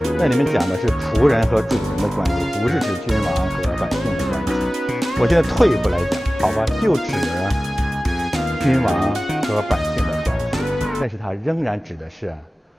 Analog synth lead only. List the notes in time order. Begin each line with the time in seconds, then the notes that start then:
0.04 B4
0.32 A#4
0.87 C#5
2.29 F5
2.71 F#5
2.83 D#5
3.11 C#5
3.65 D#5
3.94 C#5
4.33 B4
4.50 B4
5.05 C#5
5.60 D#5
5.89 C#5
6.71 D#5
6.97 F5
7.13 G#5
7.53 G#5
8.08 G#5
8.35 F5
8.89 D#5
9.16 F#5
9.44 F5
9.72 D#5
10.27 C#5
10.54 B4
10.94 A4